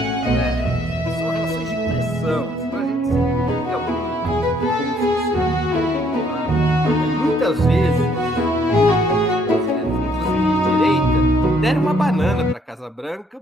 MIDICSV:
0, 0, Header, 1, 6, 480
1, 0, Start_track
1, 0, Key_signature, 4, "major"
1, 0, Tempo, 389105
1, 799, Time_signature, 3, 2, 24, 8
1, 799, Tempo, 409556
1, 3679, Tempo, 378788
1, 7519, Tempo, 369686
1, 11359, Tempo, 387847
1, 15631, End_track
2, 0, Start_track
2, 0, Title_t, "Violin section"
2, 0, Program_c, 0, 48
2, 0, Note_on_c, 0, 78, 61
2, 316, Note_on_c, 0, 75, 50
2, 325, Note_off_c, 0, 78, 0
2, 795, Note_on_c, 0, 76, 52
2, 796, Note_off_c, 0, 75, 0
2, 3173, Note_off_c, 0, 76, 0
2, 4155, Note_on_c, 0, 71, 36
2, 4257, Note_off_c, 0, 71, 0
2, 4654, Note_on_c, 0, 71, 35
2, 4756, Note_off_c, 0, 71, 0
2, 5588, Note_on_c, 0, 71, 35
2, 5689, Note_off_c, 0, 71, 0
2, 6088, Note_on_c, 0, 71, 35
2, 6190, Note_off_c, 0, 71, 0
2, 7019, Note_on_c, 0, 71, 39
2, 7120, Note_off_c, 0, 71, 0
2, 7519, Note_on_c, 0, 71, 41
2, 7623, Note_off_c, 0, 71, 0
2, 8458, Note_on_c, 0, 71, 43
2, 8562, Note_off_c, 0, 71, 0
2, 8945, Note_on_c, 0, 71, 43
2, 9049, Note_off_c, 0, 71, 0
2, 9895, Note_on_c, 0, 71, 47
2, 9999, Note_off_c, 0, 71, 0
2, 10408, Note_on_c, 0, 71, 42
2, 10512, Note_off_c, 0, 71, 0
2, 11360, Note_on_c, 0, 73, 43
2, 11459, Note_off_c, 0, 73, 0
2, 11849, Note_on_c, 0, 73, 34
2, 11948, Note_off_c, 0, 73, 0
2, 12782, Note_on_c, 0, 71, 35
2, 12881, Note_off_c, 0, 71, 0
2, 13280, Note_on_c, 0, 71, 33
2, 13379, Note_off_c, 0, 71, 0
2, 14242, Note_on_c, 0, 71, 32
2, 14341, Note_off_c, 0, 71, 0
2, 14752, Note_on_c, 0, 71, 31
2, 14851, Note_off_c, 0, 71, 0
2, 15631, End_track
3, 0, Start_track
3, 0, Title_t, "Violin section"
3, 0, Program_c, 1, 48
3, 317, Note_on_c, 1, 66, 34
3, 319, Note_on_c, 1, 72, 32
3, 415, Note_off_c, 1, 66, 0
3, 418, Note_off_c, 1, 72, 0
3, 1276, Note_on_c, 1, 71, 31
3, 1277, Note_on_c, 1, 64, 29
3, 1370, Note_off_c, 1, 71, 0
3, 1371, Note_off_c, 1, 64, 0
3, 1785, Note_on_c, 1, 64, 27
3, 1785, Note_on_c, 1, 71, 28
3, 1879, Note_off_c, 1, 64, 0
3, 1879, Note_off_c, 1, 71, 0
3, 2722, Note_on_c, 1, 64, 27
3, 2726, Note_on_c, 1, 71, 28
3, 2816, Note_off_c, 1, 64, 0
3, 2820, Note_off_c, 1, 71, 0
3, 3223, Note_on_c, 1, 71, 26
3, 3227, Note_on_c, 1, 64, 26
3, 3317, Note_off_c, 1, 71, 0
3, 3321, Note_off_c, 1, 64, 0
3, 3676, Note_on_c, 1, 59, 51
3, 4123, Note_off_c, 1, 59, 0
3, 4149, Note_on_c, 1, 63, 55
3, 4402, Note_off_c, 1, 63, 0
3, 4404, Note_on_c, 1, 66, 49
3, 4646, Note_off_c, 1, 66, 0
3, 4657, Note_on_c, 1, 64, 48
3, 5123, Note_on_c, 1, 68, 59
3, 5127, Note_off_c, 1, 64, 0
3, 5353, Note_off_c, 1, 68, 0
3, 5353, Note_on_c, 1, 71, 53
3, 5449, Note_off_c, 1, 71, 0
3, 5600, Note_on_c, 1, 69, 61
3, 6076, Note_off_c, 1, 69, 0
3, 6085, Note_on_c, 1, 68, 60
3, 6540, Note_off_c, 1, 68, 0
3, 6553, Note_on_c, 1, 66, 59
3, 7016, Note_off_c, 1, 66, 0
3, 7024, Note_on_c, 1, 64, 63
3, 7275, Note_off_c, 1, 64, 0
3, 7283, Note_on_c, 1, 61, 55
3, 7517, Note_on_c, 1, 63, 56
3, 7524, Note_off_c, 1, 61, 0
3, 7987, Note_off_c, 1, 63, 0
3, 7990, Note_on_c, 1, 66, 67
3, 8455, Note_off_c, 1, 66, 0
3, 8461, Note_on_c, 1, 63, 64
3, 9192, Note_off_c, 1, 63, 0
3, 9425, Note_on_c, 1, 59, 71
3, 10106, Note_off_c, 1, 59, 0
3, 10157, Note_on_c, 1, 66, 65
3, 10407, Note_off_c, 1, 66, 0
3, 10408, Note_on_c, 1, 64, 67
3, 10877, Note_off_c, 1, 64, 0
3, 10878, Note_on_c, 1, 68, 85
3, 11110, Note_off_c, 1, 68, 0
3, 11114, Note_on_c, 1, 66, 65
3, 11361, Note_off_c, 1, 66, 0
3, 11366, Note_on_c, 1, 68, 68
3, 11604, Note_on_c, 1, 66, 55
3, 11605, Note_off_c, 1, 68, 0
3, 11699, Note_off_c, 1, 66, 0
3, 11852, Note_on_c, 1, 64, 59
3, 11944, Note_off_c, 1, 64, 0
3, 12080, Note_on_c, 1, 61, 50
3, 12171, Note_off_c, 1, 61, 0
3, 12314, Note_on_c, 1, 63, 64
3, 14939, Note_off_c, 1, 63, 0
3, 15210, Note_on_c, 1, 59, 56
3, 15631, Note_off_c, 1, 59, 0
3, 15631, End_track
4, 0, Start_track
4, 0, Title_t, "Viola section"
4, 0, Program_c, 2, 48
4, 321, Note_on_c, 2, 57, 34
4, 321, Note_on_c, 2, 59, 35
4, 420, Note_off_c, 2, 57, 0
4, 420, Note_off_c, 2, 59, 0
4, 1290, Note_on_c, 2, 52, 36
4, 1980, Note_off_c, 2, 52, 0
4, 2028, Note_on_c, 2, 57, 34
4, 2253, Note_off_c, 2, 57, 0
4, 2255, Note_on_c, 2, 56, 33
4, 2730, Note_off_c, 2, 56, 0
4, 2735, Note_on_c, 2, 59, 38
4, 3220, Note_on_c, 2, 61, 35
4, 3225, Note_off_c, 2, 59, 0
4, 3669, Note_off_c, 2, 61, 0
4, 4156, Note_on_c, 2, 68, 32
4, 4159, Note_on_c, 2, 59, 30
4, 4258, Note_off_c, 2, 68, 0
4, 4260, Note_off_c, 2, 59, 0
4, 4655, Note_on_c, 2, 59, 34
4, 4658, Note_on_c, 2, 68, 35
4, 4756, Note_off_c, 2, 59, 0
4, 4759, Note_off_c, 2, 68, 0
4, 5592, Note_on_c, 2, 68, 36
4, 5597, Note_on_c, 2, 59, 35
4, 5694, Note_off_c, 2, 68, 0
4, 5698, Note_off_c, 2, 59, 0
4, 6079, Note_on_c, 2, 59, 35
4, 6084, Note_on_c, 2, 68, 36
4, 6180, Note_off_c, 2, 59, 0
4, 6185, Note_off_c, 2, 68, 0
4, 7019, Note_on_c, 2, 69, 39
4, 7020, Note_on_c, 2, 59, 36
4, 7121, Note_off_c, 2, 59, 0
4, 7121, Note_off_c, 2, 69, 0
4, 7521, Note_on_c, 2, 59, 40
4, 7522, Note_on_c, 2, 69, 41
4, 7625, Note_off_c, 2, 59, 0
4, 7626, Note_off_c, 2, 69, 0
4, 8463, Note_on_c, 2, 69, 42
4, 8466, Note_on_c, 2, 59, 43
4, 8567, Note_off_c, 2, 69, 0
4, 8570, Note_off_c, 2, 59, 0
4, 8961, Note_on_c, 2, 59, 44
4, 8961, Note_on_c, 2, 69, 47
4, 9064, Note_off_c, 2, 69, 0
4, 9065, Note_off_c, 2, 59, 0
4, 9914, Note_on_c, 2, 59, 43
4, 9914, Note_on_c, 2, 68, 44
4, 10018, Note_off_c, 2, 59, 0
4, 10018, Note_off_c, 2, 68, 0
4, 10417, Note_on_c, 2, 59, 48
4, 10420, Note_on_c, 2, 68, 44
4, 10521, Note_off_c, 2, 59, 0
4, 10524, Note_off_c, 2, 68, 0
4, 11364, Note_on_c, 2, 66, 39
4, 11365, Note_on_c, 2, 57, 38
4, 11463, Note_off_c, 2, 66, 0
4, 11464, Note_off_c, 2, 57, 0
4, 11843, Note_on_c, 2, 66, 39
4, 11847, Note_on_c, 2, 57, 39
4, 11942, Note_off_c, 2, 66, 0
4, 11946, Note_off_c, 2, 57, 0
4, 12796, Note_on_c, 2, 54, 32
4, 12797, Note_on_c, 2, 66, 33
4, 12895, Note_off_c, 2, 54, 0
4, 12896, Note_off_c, 2, 66, 0
4, 13292, Note_on_c, 2, 66, 34
4, 13296, Note_on_c, 2, 54, 35
4, 13391, Note_off_c, 2, 66, 0
4, 13395, Note_off_c, 2, 54, 0
4, 14245, Note_on_c, 2, 54, 29
4, 14247, Note_on_c, 2, 66, 31
4, 14344, Note_off_c, 2, 54, 0
4, 14346, Note_off_c, 2, 66, 0
4, 14742, Note_on_c, 2, 54, 33
4, 14745, Note_on_c, 2, 66, 32
4, 14841, Note_off_c, 2, 54, 0
4, 14844, Note_off_c, 2, 66, 0
4, 15631, End_track
5, 0, Start_track
5, 0, Title_t, "Cello section"
5, 0, Program_c, 3, 48
5, 323, Note_on_c, 3, 47, 44
5, 700, Note_off_c, 3, 47, 0
5, 802, Note_on_c, 3, 40, 40
5, 1177, Note_off_c, 3, 40, 0
5, 2249, Note_on_c, 3, 40, 39
5, 2624, Note_off_c, 3, 40, 0
5, 3678, Note_on_c, 3, 40, 47
5, 4055, Note_off_c, 3, 40, 0
5, 5125, Note_on_c, 3, 40, 50
5, 5493, Note_off_c, 3, 40, 0
5, 6550, Note_on_c, 3, 39, 53
5, 6921, Note_off_c, 3, 39, 0
5, 7981, Note_on_c, 3, 39, 60
5, 8358, Note_off_c, 3, 39, 0
5, 9423, Note_on_c, 3, 40, 63
5, 9798, Note_off_c, 3, 40, 0
5, 10877, Note_on_c, 3, 45, 57
5, 11254, Note_off_c, 3, 45, 0
5, 12303, Note_on_c, 3, 47, 50
5, 12681, Note_off_c, 3, 47, 0
5, 12782, Note_on_c, 3, 42, 40
5, 13479, Note_off_c, 3, 42, 0
5, 13532, Note_on_c, 3, 49, 42
5, 13764, Note_off_c, 3, 49, 0
5, 13770, Note_on_c, 3, 47, 40
5, 14245, Note_on_c, 3, 51, 44
5, 14246, Note_off_c, 3, 47, 0
5, 14733, Note_off_c, 3, 51, 0
5, 14739, Note_on_c, 3, 54, 38
5, 15209, Note_on_c, 3, 40, 49
5, 15212, Note_off_c, 3, 54, 0
5, 15578, Note_off_c, 3, 40, 0
5, 15631, End_track
6, 0, Start_track
6, 0, Title_t, "Double bass section"
6, 0, Program_c, 4, 48
6, 322, Note_on_c, 4, 35, 45
6, 699, Note_off_c, 4, 35, 0
6, 799, Note_on_c, 4, 28, 43
6, 1175, Note_off_c, 4, 28, 0
6, 2250, Note_on_c, 4, 28, 37
6, 2624, Note_off_c, 4, 28, 0
6, 3677, Note_on_c, 4, 28, 46
6, 4054, Note_off_c, 4, 28, 0
6, 5125, Note_on_c, 4, 28, 44
6, 5493, Note_off_c, 4, 28, 0
6, 6552, Note_on_c, 4, 39, 47
6, 6922, Note_off_c, 4, 39, 0
6, 7991, Note_on_c, 4, 39, 51
6, 8363, Note_off_c, 4, 39, 0
6, 9420, Note_on_c, 4, 28, 56
6, 9796, Note_off_c, 4, 28, 0
6, 10873, Note_on_c, 4, 33, 54
6, 11252, Note_off_c, 4, 33, 0
6, 12306, Note_on_c, 4, 35, 48
6, 12683, Note_off_c, 4, 35, 0
6, 13758, Note_on_c, 4, 35, 44
6, 14136, Note_off_c, 4, 35, 0
6, 15215, Note_on_c, 4, 28, 46
6, 15581, Note_off_c, 4, 28, 0
6, 15631, End_track
0, 0, End_of_file